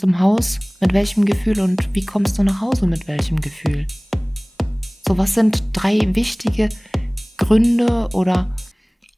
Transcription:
0.38 kick
0.61 open hi-hat
0.85 kick
1.08 open hi-hat
1.32 kick
1.55 open hi-hat
1.78 kick
2.02 open hi-hat
2.25 kick
2.49 open hi-hat
2.72 kick
2.96 open hi-hat
3.19 kick
3.42 open hi-hat
3.66 kick
3.89 open hi-hat
4.13 kick
4.36 open hi-hat
4.60 kick
4.83 open hi-hat
5.07 kick
5.30 open hi-hat
5.53 kick
5.77 open hi-hat
6.00 kick
6.24 open hi-hat
6.47 kick
6.71 open hi-hat
6.94 kick
7.17 open hi-hat
7.41 kick
7.64 open hi-hat
7.88 kick
8.11 open hi-hat
8.35 kick
8.58 open hi-hat

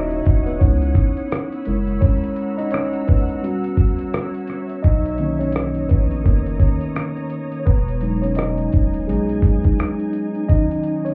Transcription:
Already playing: D#1 A#3 C#4 D#4 E4 F#4 C#5 D#5 E5 F#5 D#6
0.11 closed hi-hat
0.26 D#1, kick, closed hi-hat
0.46 B3 B4, closed hi-hat
0.60 C#2 B3 C#4 D#4 E4 C#5 E6, kick, closed hi-hat
0.82 closed hi-hat
0.95 kick, closed hi-hat
1.17 closed hi-hat
1.32 cross-stick, closed hi-hat
1.52 closed hi-hat
1.65 F#1 G#3 E4 A#4 F#5 A#5, closed hi-hat
1.87 closed hi-hat
2.01 C#4 C#5, kick, closed hi-hat
2.24 closed hi-hat
2.36 closed hi-hat
2.58 D#4 D#5, closed hi-hat
2.71 C#4 C#5, cross-stick, closed hi-hat
2.93 closed hi-hat
3.07 B3 B4, kick, closed hi-hat
3.29 closed hi-hat
3.43 G3 C#4 F#4 C#5 E5, closed hi-hat
3.64 closed hi-hat
3.77 kick, closed hi-hat
3.99 closed hi-hat
4.14 cross-stick, closed hi-hat
4.34 closed hi-hat
4.47 cross-stick, closed hi-hat
4.69 closed hi-hat
4.83 B1 D#4 C#5 D#5 A#5 D#6, kick, closed hi-hat
5.06 closed hi-hat
5.18 D#3 A#3 C#4, closed hi-hat
5.39 C#4 C#5, closed hi-hat
5.52 cross-stick, closed hi-hat
5.75 closed hi-hat
5.89 A#1 B3 B4, kick, closed hi-hat
6.11 closed hi-hat
6.24 F#1 A#3 A#4, kick, closed hi-hat
6.46 closed hi-hat
6.60 D#3 A#3 C#4, kick, closed hi-hat
6.81 closed hi-hat
6.96 cross-stick, closed hi-hat
7.17 closed hi-hat
7.30 closed hi-hat
7.52 closed hi-hat
7.60 C#5
7.66 E1 B3 D#4 B4 G#5, kick, closed hi-hat
7.88 closed hi-hat
8.01 F#3 G#3 D#4, closed hi-hat
8.22 C#4 C#5, closed hi-hat
8.35 D#4 D#5, cross-stick, closed hi-hat
8.58 closed hi-hat
8.72 D#1, kick, closed hi-hat
8.94 closed hi-hat
9.07 B1 F#3 G#3 D#4 G#4, closed hi-hat
9.29 closed hi-hat
9.42 kick, closed hi-hat
9.64 kick, closed hi-hat
9.79 cross-stick, closed hi-hat
10.00 closed hi-hat
10.13 closed hi-hat
10.35 closed hi-hat
10.49 D#3 F#3 C#4 D#4 C#5 D#5 A#5 D#6, kick, closed hi-hat
10.71 closed hi-hat
10.83 closed hi-hat
11.05 C#4 C#5, closed hi-hat

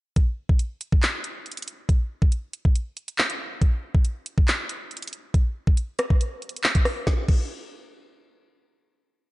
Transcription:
0.16 kick, closed hi-hat
0.49 kick
0.59 closed hi-hat
0.81 closed hi-hat
0.92 kick
1.03 clap, closed hi-hat
1.24 closed hi-hat
1.46 closed hi-hat
1.52 closed hi-hat
1.57 closed hi-hat
1.62 closed hi-hat
1.68 closed hi-hat
1.89 kick, closed hi-hat
2.22 kick
2.32 closed hi-hat
2.53 closed hi-hat
2.65 kick
2.76 closed hi-hat
2.97 closed hi-hat
3.08 closed hi-hat
3.18 clap
3.30 closed hi-hat
3.62 kick, closed hi-hat
3.95 kick
4.05 closed hi-hat
4.26 closed hi-hat
4.38 kick
4.48 clap, closed hi-hat
4.69 closed hi-hat
4.91 closed hi-hat
4.97 closed hi-hat
5.02 closed hi-hat
5.08 closed hi-hat
5.13 closed hi-hat
5.34 kick, closed hi-hat
5.67 kick
5.77 closed hi-hat
5.99 cross-stick, closed hi-hat
6.10 kick
6.21 closed hi-hat
6.42 closed hi-hat
6.49 closed hi-hat
6.56 closed hi-hat
6.64 clap
6.75 kick, closed hi-hat
6.85 cross-stick, open hi-hat
7.07 kick, snare
7.28 kick, crash

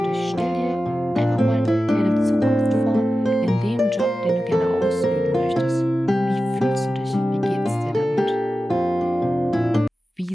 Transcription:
Already playing: A#2 F3 G4
0.34 F2 F4
0.85 C3
1.15 A#2 D4
1.38 A2 C4
1.68 E4
1.88 A3 D4
2.42 A2 C4
2.74 A3
2.94 A3 A4
3.25 C5
3.47 A#2 A#4
3.79 D5
3.99 A#3 C5
4.29 A#4
4.51 F2 A4
4.82 C5
5.03 A#3 A#4
5.34 F4
5.56 C3 E4
6.08 G3 G4
6.61 C3 G4
7.13 G3 D4
7.43 G4
7.66 A#2 F4
7.95 A4
8.17 A#3 G4
8.70 F2 F4
9.01 D4
9.22 C3
9.53 A#2 E4
9.74 A2 D4

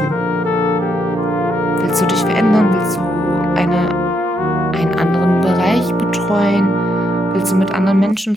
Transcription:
Already playing: D#3 F3 C4
0.10 A#1 D3 A#3 A#4
0.45 A4
0.80 G4
1.17 F4
1.51 A#4
1.88 A4
2.23 G4
2.61 F4
2.96 D2 F3 D4
3.67 F4
4.38 D#2 D#3 F#3 F#4
4.73 G4
5.10 F2 C3 F3 D#4
5.45 A4
5.83 A#1 A#2 D4 A#4
6.58 F3
7.32 G3
8.05 A3

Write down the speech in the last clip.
du? Willst du dich verändern? Willst du eine, einen anderen Bereich betreuen? Willst du mit anderen Menschen